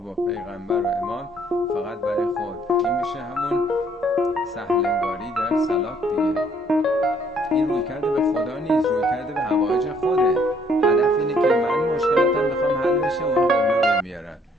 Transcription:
0.18 0.29 F4 medium
0.37 0.42 G#5 medium
0.70 0.79 F4 medium
0.85 1.02 F5 medium
1.03 1.12 C6 medium
1.37 1.46 E6 medium
1.51 1.63 F4 medium
1.70 1.79 G#4 medium
2.03 2.17 C5 medium
2.18 2.29 F4 medium
2.36 2.42 G#5 medium
2.70 2.79 F4 loud
2.84 3.02 F5 medium
3.03 3.12 C#6 medium
3.36 3.46 E6 medium
3.51 3.63 F4 medium
3.70 3.79 A#4 medium
4.03 4.17 C#5 medium
4.18 4.29 F4 medium
4.36 4.42 A#5 medium
4.70 4.79 F4 medium
4.84 5.02 F5 medium
5.03 5.12 C#6 medium
5.36 5.46 E6 medium
5.51 5.63 D#4 medium
5.70 5.79 F4 medium
6.03 6.17 G#4 medium
6.18 6.29 D#4 medium
6.36 6.42 D#5 medium
6.70 6.79 D#4 medium
6.84 7.02 C#5 medium
7.03 7.12 F5 medium
7.36 7.46 G#5 medium
7.51 7.63 D#4 medium
7.70 7.79 F4 medium
8.03 8.17 G#4 medium
8.18 8.29 D#4 medium
8.36 8.42 D#5 medium
8.70 8.79 D#4 medium
8.84 9.02 B4 medium
9.03 9.12 F#5 medium
9.36 9.46 G#5 medium
9.51 9.63 D#4 medium
9.70 9.79 F#4 medium
10.03 10.16 F#4 medium
10.18 10.29 F#4 medium
10.36 10.50 B4 medium
10.70 10.79 D#4 medium
10.83 10.96 F4 medium
10.83 11.46 G#4 medium
11.03 11.09 G#5 medium
11.36 11.46 F4 medium
11.44 11.50 C5 medium
11.50 12.19 A#4 medium
11.50 11.68 F5 medium
11.70 11.79 C6 medium
12.03 12.12 E6 medium
12.16 12.29 F4 medium
12.16 13.55 C5 medium
12.36 12.46 G#4 medium
12.70 12.83 C5 medium
12.84 12.96 F4 medium
13.03 13.09 G#5 medium
13.36 13.46 F4 loud
13.50 13.85 C#5 loud
13.50 13.68 F5 medium
13.70 13.79 C#6 medium
13.83 14.01 F5 loud

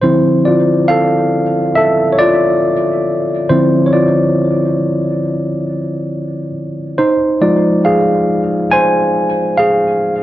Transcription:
0.02 0.63 D3 soft
0.02 0.63 F3 soft
0.02 0.63 C4 medium
0.02 0.43 E4 medium
0.02 0.47 C5 medium
0.45 0.87 F4 medium
0.45 0.90 D5 medium
0.88 1.73 A4 medium
0.88 1.72 F5 medium
1.75 2.12 A4 medium
1.75 2.14 E5 medium
2.13 2.19 C#5 medium
2.19 3.46 F4 medium
2.19 3.45 D5 medium
3.49 4.76 D3 medium
3.49 4.77 F3 soft
3.49 4.77 C4 medium
3.49 3.86 E4 medium
3.49 3.88 C5 medium
3.86 3.93 C#5 medium
3.93 6.51 F4 medium
3.93 6.50 D5 medium
6.98 7.39 D#4 medium
6.98 7.43 C5 medium
7.41 8.68 F3 soft
7.41 8.68 G#3 soft
7.41 8.68 D#4 medium
7.41 7.82 F4 medium
7.41 7.86 D5 medium
7.85 8.68 G#4 medium
7.85 8.68 F5 medium
8.71 9.55 C5 medium
8.71 9.61 G#5 loud
9.57 10.22 G#4 medium
9.57 10.22 F5 medium

